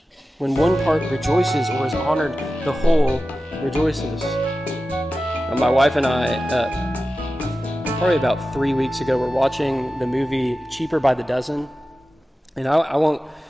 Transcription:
0.55 A1 E3 B3 C#4 E4 B4, high bongo, long guiro
0.79 A4 C#5
1.01 E3 B3 C#4 E4, high bongo, short guiro, claves
1.24 A2 C#5 F#5, short guiro
1.47 A4, muted nylon-string guitar stroke, high bongo, long guiro
1.70 B3 C#4 E4, claves
1.93 E2 E3 B3 C#4 E4 E5, high bongo, low bongo, short guiro
2.14 B3 C#4 E4 B4 D5, short guiro
2.38 B2 D3 G3 B3 E4, high bongo, long guiro, claves
2.61 G4 C#5
2.84 D3 G3 B3 E4, high bongo, short guiro
3.07 E2 B4 D5, high bongo, short guiro, claves
3.29 muted nylon-string guitar stroke, high bongo, long guiro
3.51 B1 D3 G3 B3 E4 G4, high bongo
3.74 A1 D3 G3 B3 E4 D5, high bongo, low bongo, short guiro, claves
3.97 D3 G3 B3 E4, high bongo, short guiro
4.21 E3 A3 C#4 E4 B4, high bongo, long guiro, maracas
4.43 A4 C#5
4.66 E3 A3 C#4 E4, high bongo, short guiro, claves, maracas
4.89 E2 C#5 F#5, short guiro, maracas
5.11 A4, muted nylon-string guitar stroke, high bongo, long guiro, maracas
5.15 E5
5.34 A3 C#4 E4, claves
5.57 E2 E3 A3 C#4 E4 F#5, high bongo, low bongo, short guiro, maracas
5.80 A3 C#4 E4 B4 G#5, short guiro, maracas
6.03 B2 E3 G#3 B3 E4, high bongo, long guiro, claves, maracas
6.27 G#4, maracas
6.49 E3 G#3 B3 E4, high bongo, short guiro, maracas
6.72 B1 E5, high bongo, short guiro, claves, maracas
6.95 muted nylon-string guitar stroke, high bongo, long guiro, maracas
7.17 B1 E3 G#3 B3 E4 G#4, high bongo
7.40 A1 E3 G#3 B3 E4 E5, high bongo, low bongo, short guiro, claves, maracas
7.62 E3 G#3 B3 E4, high bongo, short guiro, maracas
7.84 A1 A2 E3 A3 C#4 E4 A4 A5, low bongo, long guiro, claves, maracas

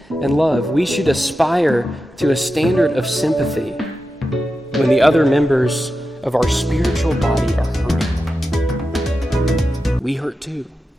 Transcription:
Already playing: B3 E4 G#4 B4 E5
0.10 B3 E4 G#4 B4
0.27 low conga
0.52 B3 E4 G#4 B4, snare
0.64 C#4
0.79 B3
0.88 G#3 B3 E4 G#4
0.92 B4
1.05 E4, low conga
1.16 C#4
1.43 B3
1.69 snare
1.85 low conga
2.20 B2 D4 F#4 A4 C#5
2.62 B2 D4 A4 C#5, snare, low conga
2.74 D4
2.90 B3
2.99 B2 A3 D4 A4
3.03 E5
3.16 F#4
3.27 D4
3.42 low conga
3.53 B3
3.79 snare
4.22 low conga
4.31 B2 D4 F#4 A4 C#5
4.73 B2 D4 A4 C#5, snare
4.85 D4
5.00 B3, low conga
5.10 B2 A3 D4 A4 C#5
5.26 F#4
5.62 B2 D4 A4 D5
6.42 B1 E4 G#4 B4, kick, open hi-hat, shaker
6.59 shaker
6.70 djembe tone
6.84 E4 G#4 B4, snare, open hi-hat, djembe slap, djembe bass, shaker
6.95 C#4, kick, open hi-hat, shaker
7.10 B3, djembe slap, djembe tone, low conga, shaker
7.19 B1 G#3 E4 G#4 E5, open hi-hat, djembe tone
7.37 E4, open hi-hat, djembe tone, shaker
7.48 C#4, kick, open hi-hat, shaker
7.64 shaker
7.74 B3, open hi-hat, djembe bass
7.89 E2, open hi-hat, djembe slap, low conga, shaker
8.01 kick, snare, open hi-hat, shaker
8.17 shaker
8.27 djembe slap
8.42 open hi-hat, djembe tone, shaker
8.52 E4 G#4 B4, kick, open hi-hat, shaker
8.69 low conga, shaker
8.79 djembe tone
8.94 E4 G#4 B4, snare, open hi-hat, djembe slap, djembe bass, shaker
9.06 C#4, kick, open hi-hat, shaker
9.21 B3, djembe slap, djembe tone, shaker
9.30 B1 G#3 E4 G#4 B4, open hi-hat
9.48 E4, open hi-hat, djembe tone, low conga, shaker
9.58 C#4, kick, open hi-hat, shaker
9.74 shaker
9.85 B1 B3, open hi-hat

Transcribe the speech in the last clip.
and love. We should aspire to a standard of sympathy when the other members of our spiritual body are hurting. We hurt too,